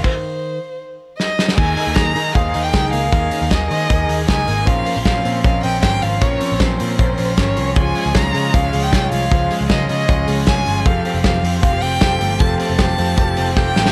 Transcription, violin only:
X:1
M:4/4
L:1/16
Q:1/4=155
K:Ebmix
V:1 name="Violin"
c8 z4 e4 | a4 b4 f3 g3 f2- | f4 e2 e4 z2 a4 | f4 f4 f2 g2 g2 f2 |
d4 c8 d4 | a4 b4 f3 g3 f2- | f4 e2 e4 z2 a4 | f4 f4 f2 g6 |
=a2 a8- a2 g4 |]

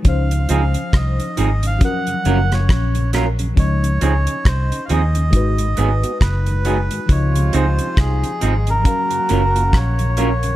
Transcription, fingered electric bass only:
X:1
M:4/4
L:1/16
Q:"Swing 16ths" 1/4=68
K:Db
V:1 name="Fingered electric bass" clef=bass
D,,2 D,, z C,, z A,,,2 z2 G,,,2 B,,,4 | D,,2 D,, z C,, z E,,2 A,,,2 A,,, z G,,,3 z | D,,2 D,, z C,, z A,,,2 z2 G,,,2 B,,,4 |]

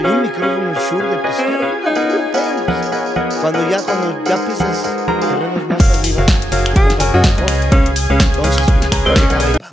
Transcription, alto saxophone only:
X:1
M:4/4
L:1/16
Q:"Swing 16ths" 1/4=125
K:F#
V:1 name="Alto saxophone"
C z2 C z6 z C3 z D- | D3 z12 z | z16 | z8 G z2 F z4 |
C z2 C z6 z C3 z D |]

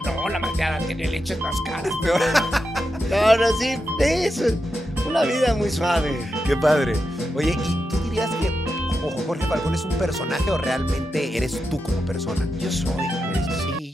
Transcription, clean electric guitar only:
X:1
M:4/4
L:1/16
Q:"Swing 16ths" 1/4=122
K:F
V:1 name="Clean electric guitar"
c c' e c' z g c z4 c' c' g z c' | c c' e c' z g c z4 c' c' g z c' | z8 c d e d z3 A | G C z A G6 z2 G4- |
G2 A2 B2 c4 z2 A4- | A2 B2 c2 d4 z6 | z8 z a g e f e d _d |]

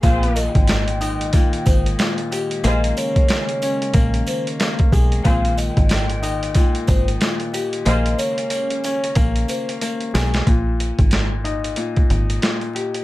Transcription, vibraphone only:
X:1
M:4/4
L:1/16
Q:"Swing 16ths" 1/4=92
K:Ab
V:1 name="Vibraphone"
f2 e6 z2 c z4 z | e2 d6 z2 c z4 z | f2 e6 z2 c z4 z | e2 d6 z2 c z4 z |
z16 |]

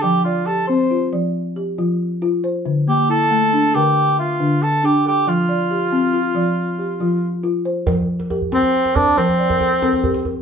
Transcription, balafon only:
X:1
M:12/8
L:1/8
Q:3/8=92
K:F
V:1 name="Balafon"
A d G2 F d2 G F3 c- | c B, E2 D B2 e D3 A- | A d G2 F d2 G F3 c- | c z G3 c2 d A A G2 |]
V:2 name="Balafon" clef=bass
F,2 z C2 F,2 z F,2 F2 | D,2 z A,2 D,2 z D,2 D2 | F,2 z C2 F,2 z F,2 F2 | F,2 z C2 z F,2 z C2 z |]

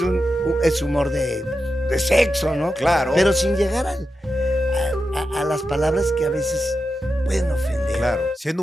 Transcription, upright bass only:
X:1
M:4/4
L:1/8
Q:1/4=86
K:none
V:1 name="Upright bass" clef=bass
C,, C,,3 C,,4 | C,, C,,3 C,,4 | C,, C,,3 C,,4 |]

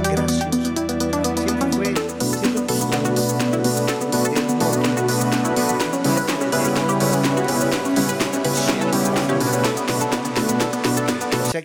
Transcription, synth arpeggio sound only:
X:1
M:4/4
L:1/16
Q:1/4=125
K:Bm
V:1 name="Synth arpeggio sound"
G B, B, G B, B, E B, B, D B, B, B, C B, B, | A B, B, A B, B, A B, B, F B, B, B, E B, B, | A B, B, A B, B, A B, B, F B, B, B, E B, B, | B C C B C C B C C G C C C F C C |
B C C B C C B C C A C C C G C C | A B, B, A B, B, A B, A B, B, A B, B, A B, |]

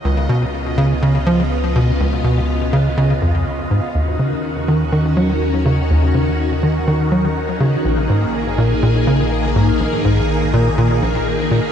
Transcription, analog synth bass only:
X:1
M:4/4
L:1/8
Q:1/4=123
K:Ebm
V:1 name="Analog synth bass" clef=bass
D,, C, z D, D, F, z C, | D,, C, z D, D, F,, z A,, | E,, D, z E, E, G, z D, | E,, D, z E, E, G, z D, |
B,,, A,, z B,, B,, D, z A,, | B,,, A,, z B,, B,, B,,, z B,, |]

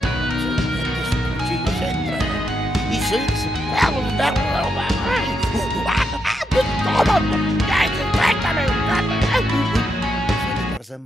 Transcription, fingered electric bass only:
X:1
M:4/4
L:1/8
Q:1/4=111
K:G#m
V:1 name="Fingered electric bass" clef=bass
B,,, B,,, B,,, B,,, B,,, B,,, F,, D,, | G,,, G,,, G,,,2 G,,, D,, G,,,2 | F,,, F,,, F,,, F,,, F,,, A,,, z2 | G,,, G,,, G,,,2 F,,, F,,, A,,, F,,, |
=A,,, A,,, A,,,2 ^A,,,2 A,,, A,,, |]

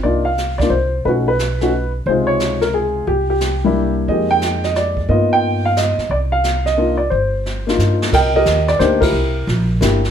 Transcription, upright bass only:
X:1
M:3/4
L:1/8
Q:"Swing" 1/4=178
K:Cm
V:1 name="Upright bass" clef=bass
C,,4 C,,2 | =B,,,6 | _D,,6 | C,,6 |
F,,6 | G,,4- G,, z | C,,6 | G,,,4 G,,2 |
C,,2 E,,2 D,,2 | C,,2 B,,,2 G,,,2 |]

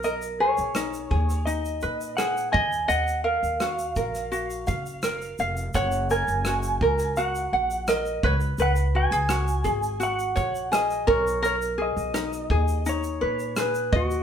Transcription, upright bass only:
X:1
M:4/4
L:1/16
Q:1/4=84
K:G#dor
V:1 name="Upright bass" clef=bass
B,,,3 B,,,3 D,,4 A,,4 D,,2 | D,,3 D,,3 A,,,4 F,,,4 E,,,2 | F,,,3 F,,,3 C,,4 A,,,4 C,,2 | C,,3 C,,3 G,,,4 A,,,4 B,,,2- |
B,,,3 B,,,3 D,,4 A,,4 D,,2 |]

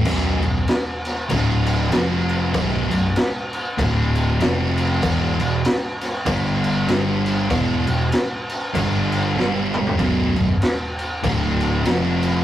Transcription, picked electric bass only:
X:1
M:4/4
L:1/8
Q:"Swing" 1/4=97
K:Bphr
V:1 name="Picked electric bass" clef=bass
B,,,, B,,,, z2 D,,,2 =F,,,2 | B,,,, B,,,, z2 D,,,2 =F,,,2 | E,,, E,,, z2 G,,,2 G,,,2 | E,,, E,,, z2 G,,,2 G,,,2 |
B,,,, B,,,, z2 D,,,2 =F,,,2 |]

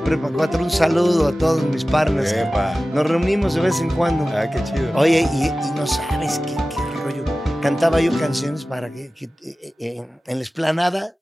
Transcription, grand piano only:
X:1
M:4/4
L:1/16
Q:1/4=89
K:C
V:1 name="Grand piano"
E2 G F3 E6 e2 f g- | g6 b2 g2 f e e2 f g | ^f g2 a g f2 a b6 z2 | e'2 z12 z2 |]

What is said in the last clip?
prepa 4. Un saludo a todos mis partners. Epa. Nos reunimos de vez en cuando. Ah, qué chido. Oye, y, y no sabes qué, qué rollo. Cantaba yo canciones para que, que, eh, eh, en la esplanada,